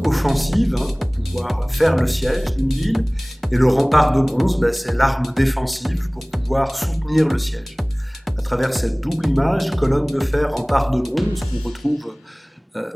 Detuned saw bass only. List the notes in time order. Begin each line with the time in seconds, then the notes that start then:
Already playing: F2
0.29 D#1
0.65 F1
1.14 F2
1.50 F1
1.86 F2
2.22 D#1
2.59 F1
3.07 D#1